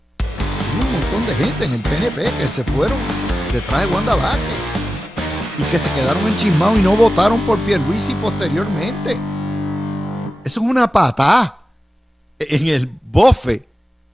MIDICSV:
0, 0, Header, 1, 6, 480
1, 0, Start_track
1, 0, Key_signature, -2, "minor"
1, 0, Tempo, 413508
1, 219, Time_signature, 4, 2, 24, 8
1, 5019, Tempo, 433526
1, 6939, Tempo, 467654
1, 7899, Tempo, 483871
1, 13371, End_track
2, 0, Start_track
2, 0, Title_t, "Distorted electric guitar"
2, 0, Program_c, 0, 30
2, 442, Note_on_c, 0, 43, 90
2, 456, Note_on_c, 0, 50, 90
2, 466, Note_on_c, 0, 55, 93
2, 922, Note_off_c, 0, 55, 0
2, 924, Note_off_c, 0, 43, 0
2, 931, Note_off_c, 0, 50, 0
2, 935, Note_on_c, 0, 48, 91
2, 936, Note_on_c, 0, 55, 95
2, 953, Note_on_c, 0, 60, 101
2, 1171, Note_off_c, 0, 48, 0
2, 1171, Note_off_c, 0, 55, 0
2, 1180, Note_off_c, 0, 60, 0
2, 1181, Note_on_c, 0, 51, 84
2, 1195, Note_on_c, 0, 58, 98
2, 1202, Note_on_c, 0, 63, 98
2, 1414, Note_off_c, 0, 51, 0
2, 1421, Note_off_c, 0, 58, 0
2, 1424, Note_off_c, 0, 63, 0
2, 1426, Note_on_c, 0, 46, 89
2, 1436, Note_on_c, 0, 53, 96
2, 1441, Note_on_c, 0, 58, 111
2, 1656, Note_off_c, 0, 46, 0
2, 1661, Note_off_c, 0, 53, 0
2, 1663, Note_off_c, 0, 58, 0
2, 1670, Note_on_c, 0, 43, 57
2, 1672, Note_on_c, 0, 50, 61
2, 1857, Note_off_c, 0, 43, 0
2, 1858, Note_off_c, 0, 50, 0
2, 2140, Note_on_c, 0, 51, 102
2, 2150, Note_on_c, 0, 58, 102
2, 2153, Note_on_c, 0, 63, 99
2, 2372, Note_off_c, 0, 51, 0
2, 2378, Note_off_c, 0, 58, 0
2, 2379, Note_off_c, 0, 63, 0
2, 2614, Note_on_c, 0, 50, 91
2, 2625, Note_on_c, 0, 57, 94
2, 2635, Note_on_c, 0, 62, 102
2, 2849, Note_off_c, 0, 50, 0
2, 2855, Note_off_c, 0, 57, 0
2, 2860, Note_off_c, 0, 62, 0
2, 3097, Note_on_c, 0, 43, 69
2, 3105, Note_on_c, 0, 50, 71
2, 3289, Note_off_c, 0, 43, 0
2, 3293, Note_off_c, 0, 50, 0
2, 3332, Note_on_c, 0, 43, 89
2, 3333, Note_on_c, 0, 50, 107
2, 3343, Note_on_c, 0, 55, 107
2, 3798, Note_off_c, 0, 50, 0
2, 3802, Note_on_c, 0, 53, 96
2, 3805, Note_off_c, 0, 55, 0
2, 3807, Note_off_c, 0, 43, 0
2, 3809, Note_on_c, 0, 60, 110
2, 3819, Note_on_c, 0, 65, 107
2, 4041, Note_off_c, 0, 53, 0
2, 4045, Note_off_c, 0, 60, 0
2, 4050, Note_off_c, 0, 65, 0
2, 4273, Note_on_c, 0, 43, 86
2, 4287, Note_on_c, 0, 50, 100
2, 4291, Note_on_c, 0, 55, 89
2, 4758, Note_off_c, 0, 43, 0
2, 4765, Note_off_c, 0, 50, 0
2, 4767, Note_off_c, 0, 55, 0
2, 4779, Note_on_c, 0, 48, 86
2, 4791, Note_on_c, 0, 55, 87
2, 4794, Note_on_c, 0, 60, 113
2, 5012, Note_off_c, 0, 48, 0
2, 5018, Note_off_c, 0, 55, 0
2, 5020, Note_off_c, 0, 60, 0
2, 5020, Note_on_c, 0, 51, 98
2, 5025, Note_on_c, 0, 58, 103
2, 5032, Note_on_c, 0, 63, 108
2, 5239, Note_off_c, 0, 51, 0
2, 5241, Note_off_c, 0, 58, 0
2, 5244, Note_on_c, 0, 46, 95
2, 5245, Note_on_c, 0, 53, 98
2, 5250, Note_off_c, 0, 63, 0
2, 5255, Note_on_c, 0, 58, 108
2, 5474, Note_off_c, 0, 46, 0
2, 5475, Note_off_c, 0, 53, 0
2, 5480, Note_off_c, 0, 58, 0
2, 5481, Note_on_c, 0, 43, 69
2, 5485, Note_on_c, 0, 50, 74
2, 5671, Note_off_c, 0, 43, 0
2, 5673, Note_off_c, 0, 50, 0
2, 5953, Note_on_c, 0, 51, 91
2, 5954, Note_on_c, 0, 58, 100
2, 5967, Note_on_c, 0, 63, 100
2, 6189, Note_off_c, 0, 51, 0
2, 6190, Note_off_c, 0, 58, 0
2, 6196, Note_off_c, 0, 63, 0
2, 6461, Note_on_c, 0, 50, 96
2, 6463, Note_on_c, 0, 57, 97
2, 6472, Note_on_c, 0, 62, 104
2, 6685, Note_off_c, 0, 50, 0
2, 6685, Note_off_c, 0, 57, 0
2, 6696, Note_off_c, 0, 62, 0
2, 6698, Note_on_c, 0, 50, 92
2, 6698, Note_on_c, 0, 57, 96
2, 6718, Note_on_c, 0, 62, 99
2, 6935, Note_off_c, 0, 50, 0
2, 6936, Note_off_c, 0, 57, 0
2, 6941, Note_on_c, 0, 53, 97
2, 6945, Note_off_c, 0, 62, 0
2, 6947, Note_on_c, 0, 60, 86
2, 6958, Note_on_c, 0, 65, 93
2, 7644, Note_on_c, 0, 43, 98
2, 7654, Note_off_c, 0, 53, 0
2, 7657, Note_off_c, 0, 60, 0
2, 7662, Note_off_c, 0, 65, 0
2, 7667, Note_on_c, 0, 50, 105
2, 7684, Note_on_c, 0, 55, 106
2, 11125, Note_off_c, 0, 43, 0
2, 11147, Note_off_c, 0, 50, 0
2, 11164, Note_off_c, 0, 55, 0
2, 13371, End_track
3, 0, Start_track
3, 0, Title_t, "Picked electric bass"
3, 0, Program_c, 1, 34
3, 467, Note_on_c, 1, 31, 85
3, 910, Note_off_c, 1, 31, 0
3, 947, Note_on_c, 1, 36, 105
3, 1167, Note_off_c, 1, 36, 0
3, 1185, Note_on_c, 1, 39, 95
3, 1406, Note_off_c, 1, 39, 0
3, 1433, Note_on_c, 1, 34, 85
3, 1650, Note_off_c, 1, 34, 0
3, 1666, Note_on_c, 1, 31, 81
3, 1886, Note_off_c, 1, 31, 0
3, 2156, Note_on_c, 1, 39, 97
3, 2363, Note_off_c, 1, 39, 0
3, 2619, Note_on_c, 1, 38, 94
3, 2842, Note_off_c, 1, 38, 0
3, 3108, Note_on_c, 1, 31, 76
3, 3326, Note_off_c, 1, 31, 0
3, 3343, Note_on_c, 1, 31, 100
3, 3786, Note_off_c, 1, 31, 0
3, 3825, Note_on_c, 1, 41, 98
3, 4044, Note_off_c, 1, 41, 0
3, 4303, Note_on_c, 1, 31, 96
3, 4746, Note_off_c, 1, 31, 0
3, 4790, Note_on_c, 1, 36, 100
3, 5009, Note_off_c, 1, 36, 0
3, 5024, Note_on_c, 1, 39, 94
3, 5238, Note_off_c, 1, 39, 0
3, 5250, Note_on_c, 1, 34, 86
3, 5468, Note_off_c, 1, 34, 0
3, 5485, Note_on_c, 1, 31, 80
3, 5704, Note_off_c, 1, 31, 0
3, 5965, Note_on_c, 1, 39, 91
3, 6186, Note_off_c, 1, 39, 0
3, 6444, Note_on_c, 1, 38, 93
3, 6673, Note_off_c, 1, 38, 0
3, 6698, Note_on_c, 1, 38, 98
3, 6918, Note_off_c, 1, 38, 0
3, 6925, Note_on_c, 1, 41, 90
3, 7605, Note_off_c, 1, 41, 0
3, 7657, Note_on_c, 1, 31, 102
3, 10616, Note_off_c, 1, 31, 0
3, 13371, End_track
4, 0, Start_track
4, 0, Title_t, "Muted distorted electric guitar strokes"
4, 2386, Note_on_c, 9, 29, 54
4, 2502, Note_off_c, 9, 29, 0
4, 2880, Note_on_c, 9, 29, 60
4, 2996, Note_off_c, 9, 29, 0
4, 6210, Note_on_c, 9, 29, 61
4, 6321, Note_off_c, 9, 29, 0
4, 13371, End_track
5, 0, Start_track
5, 0, Title_t, "Muted picked electric bass strokes"
5, 2370, Note_on_c, 9, 29, 43
5, 2486, Note_off_c, 9, 29, 0
5, 2876, Note_on_c, 9, 29, 43
5, 2992, Note_off_c, 9, 29, 0
5, 6213, Note_on_c, 9, 29, 43
5, 6323, Note_off_c, 9, 29, 0
5, 13371, End_track
6, 0, Start_track
6, 0, Title_t, "Drums"
6, 228, Note_on_c, 9, 36, 108
6, 232, Note_on_c, 9, 51, 96
6, 344, Note_off_c, 9, 36, 0
6, 348, Note_off_c, 9, 51, 0
6, 465, Note_on_c, 9, 36, 112
6, 471, Note_on_c, 9, 51, 72
6, 476, Note_on_c, 9, 38, 34
6, 582, Note_off_c, 9, 36, 0
6, 587, Note_off_c, 9, 51, 0
6, 592, Note_off_c, 9, 38, 0
6, 696, Note_on_c, 9, 51, 97
6, 701, Note_on_c, 9, 38, 98
6, 812, Note_off_c, 9, 51, 0
6, 817, Note_off_c, 9, 38, 0
6, 946, Note_on_c, 9, 36, 104
6, 949, Note_on_c, 9, 51, 74
6, 1062, Note_off_c, 9, 36, 0
6, 1065, Note_off_c, 9, 51, 0
6, 1182, Note_on_c, 9, 51, 108
6, 1186, Note_on_c, 9, 36, 103
6, 1298, Note_off_c, 9, 51, 0
6, 1302, Note_off_c, 9, 36, 0
6, 1429, Note_on_c, 9, 51, 77
6, 1545, Note_off_c, 9, 51, 0
6, 1659, Note_on_c, 9, 51, 112
6, 1664, Note_on_c, 9, 38, 111
6, 1775, Note_off_c, 9, 51, 0
6, 1780, Note_off_c, 9, 38, 0
6, 1906, Note_on_c, 9, 51, 77
6, 2022, Note_off_c, 9, 51, 0
6, 2144, Note_on_c, 9, 51, 110
6, 2149, Note_on_c, 9, 36, 112
6, 2260, Note_off_c, 9, 51, 0
6, 2266, Note_off_c, 9, 36, 0
6, 2399, Note_on_c, 9, 51, 76
6, 2515, Note_off_c, 9, 51, 0
6, 2631, Note_on_c, 9, 51, 97
6, 2635, Note_on_c, 9, 38, 111
6, 2747, Note_off_c, 9, 51, 0
6, 2751, Note_off_c, 9, 38, 0
6, 2871, Note_on_c, 9, 51, 71
6, 2987, Note_off_c, 9, 51, 0
6, 3106, Note_on_c, 9, 36, 99
6, 3109, Note_on_c, 9, 51, 93
6, 3222, Note_off_c, 9, 36, 0
6, 3225, Note_off_c, 9, 51, 0
6, 3344, Note_on_c, 9, 36, 112
6, 3344, Note_on_c, 9, 51, 70
6, 3460, Note_off_c, 9, 36, 0
6, 3460, Note_off_c, 9, 51, 0
6, 3471, Note_on_c, 9, 38, 32
6, 3587, Note_off_c, 9, 38, 0
6, 3591, Note_on_c, 9, 51, 96
6, 3596, Note_on_c, 9, 38, 113
6, 3707, Note_off_c, 9, 51, 0
6, 3712, Note_off_c, 9, 38, 0
6, 3822, Note_on_c, 9, 36, 102
6, 3822, Note_on_c, 9, 51, 66
6, 3938, Note_off_c, 9, 36, 0
6, 3938, Note_off_c, 9, 51, 0
6, 4059, Note_on_c, 9, 49, 102
6, 4061, Note_on_c, 9, 36, 115
6, 4175, Note_off_c, 9, 49, 0
6, 4177, Note_off_c, 9, 36, 0
6, 4301, Note_on_c, 9, 36, 103
6, 4304, Note_on_c, 9, 51, 82
6, 4308, Note_on_c, 9, 38, 33
6, 4417, Note_off_c, 9, 36, 0
6, 4420, Note_off_c, 9, 51, 0
6, 4424, Note_off_c, 9, 38, 0
6, 4552, Note_on_c, 9, 51, 88
6, 4556, Note_on_c, 9, 38, 99
6, 4668, Note_off_c, 9, 51, 0
6, 4672, Note_off_c, 9, 38, 0
6, 4784, Note_on_c, 9, 36, 114
6, 4792, Note_on_c, 9, 51, 78
6, 4900, Note_off_c, 9, 36, 0
6, 4908, Note_off_c, 9, 51, 0
6, 5024, Note_on_c, 9, 36, 117
6, 5026, Note_on_c, 9, 51, 108
6, 5135, Note_off_c, 9, 36, 0
6, 5137, Note_off_c, 9, 51, 0
6, 5265, Note_on_c, 9, 51, 79
6, 5376, Note_off_c, 9, 51, 0
6, 5386, Note_on_c, 9, 38, 31
6, 5488, Note_on_c, 9, 51, 108
6, 5493, Note_off_c, 9, 38, 0
6, 5493, Note_on_c, 9, 38, 112
6, 5599, Note_off_c, 9, 51, 0
6, 5603, Note_off_c, 9, 38, 0
6, 5730, Note_on_c, 9, 51, 74
6, 5841, Note_off_c, 9, 51, 0
6, 5969, Note_on_c, 9, 38, 70
6, 6080, Note_off_c, 9, 38, 0
6, 6216, Note_on_c, 9, 38, 71
6, 6327, Note_off_c, 9, 38, 0
6, 6455, Note_on_c, 9, 38, 69
6, 6566, Note_off_c, 9, 38, 0
6, 6703, Note_on_c, 9, 38, 80
6, 6814, Note_off_c, 9, 38, 0
6, 6949, Note_on_c, 9, 38, 94
6, 7051, Note_off_c, 9, 38, 0
6, 7071, Note_on_c, 9, 38, 74
6, 7174, Note_off_c, 9, 38, 0
6, 7180, Note_on_c, 9, 38, 101
6, 7283, Note_off_c, 9, 38, 0
6, 7303, Note_on_c, 9, 38, 81
6, 7405, Note_off_c, 9, 38, 0
6, 7413, Note_on_c, 9, 38, 98
6, 7516, Note_off_c, 9, 38, 0
6, 7544, Note_on_c, 9, 38, 81
6, 7646, Note_off_c, 9, 38, 0
6, 7652, Note_on_c, 9, 57, 89
6, 7657, Note_on_c, 9, 36, 101
6, 7755, Note_off_c, 9, 57, 0
6, 7760, Note_off_c, 9, 36, 0
6, 13371, End_track
0, 0, End_of_file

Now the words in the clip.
hubo un montón de gente en el PNP que se fueron detrás de Wanda Vázquez y que se quedaron enchismados y no votaron por Pierluisi posteriormente. Eso es una patada en el bofe